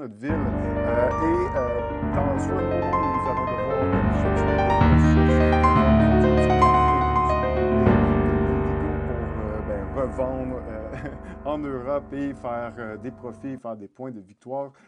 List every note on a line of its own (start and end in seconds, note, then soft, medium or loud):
0.29 2.11 G1 medium
0.41 0.60 D2 soft
0.53 0.72 D4 soft
0.64 0.83 A#4 soft
0.76 0.95 D5 medium
0.88 1.06 A#4 medium
1.00 1.18 A#5 medium
1.11 1.29 D6 medium
1.22 1.41 A#5 medium
1.34 1.52 D6 medium
1.45 1.64 A#5 soft
1.56 1.75 D6 medium
1.68 1.86 D5 soft
1.78 1.98 A#4 medium
1.90 2.09 D4 soft
2.02 2.14 D2 medium
2.13 3.88 F#1 medium
2.25 2.44 F#2 soft
2.36 2.55 D#4 soft
2.48 2.67 A4 soft
2.59 2.77 C5 medium
2.71 2.89 D#5 medium
2.82 3.00 A5 medium
2.93 3.11 C6 medium
3.03 3.21 A5 medium
3.14 3.32 C6 medium
3.26 3.43 A5 medium
3.37 3.54 C6 medium
3.47 3.65 D#5 medium
3.58 3.76 C5 medium
3.70 3.88 A4 medium
3.81 3.92 F#2 medium
3.92 4.79 G1 medium
4.03 4.21 D2 medium
4.14 4.32 D4 medium
4.25 4.43 G4 medium
4.36 4.54 A#4 medium
4.48 4.66 D5 medium
4.58 4.77 G5 medium
4.70 4.81 A#5 loud
4.81 5.73 D#2 medium
4.92 5.11 D#3 medium
5.04 5.23 D#4 medium
5.17 5.35 G4 medium
5.28 5.47 C5 medium
5.40 5.59 D#5 medium
5.52 5.71 G5 medium
5.63 5.76 C6 loud
5.76 7.82 D2 medium
5.87 6.07 A2 medium
6.00 6.19 D#4 medium
6.11 6.31 F#4 medium
6.24 6.44 C5 medium
6.37 6.57 D#5 medium
6.50 6.70 F#5 medium
6.62 6.83 C6 loud
6.74 6.96 F#5 medium
6.88 7.10 C6 medium
7.01 7.23 F#5 medium
7.16 7.38 C6 medium
7.29 7.52 D#5 medium
7.43 7.66 C5 medium
7.57 7.80 F#4 medium
7.72 7.86 A2 medium
7.86 12.06 G1 medium
7.86 12.06 D2 medium
7.86 12.06 G3 medium
7.86 12.07 A#3 medium
7.86 12.07 D4 medium
7.86 12.07 G4 medium